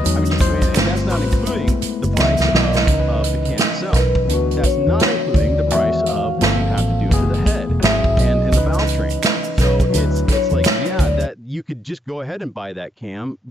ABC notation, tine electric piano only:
X:1
M:4/4
L:1/8
Q:"Swing 16ths" 1/4=85
K:C#m
V:1 name="Tine electric piano"
d ^B2 =B3 z2 | [E,CD^AB]4 [E,B,=DF]4 | [D,E,F,G,F]2 [=F,_B,=CA]2 [E,G,A,=B,G]2 [^F,^B,EG]2 | [D,E,CDB]4 [F,=DEB]4 |]
V:2 name="Tine electric piano"
[F,G,D]2 [=G,A,=C=F]2 [^G,A,B,E] z [D,E,^F,B,] z | z8 | z8 | z8 |]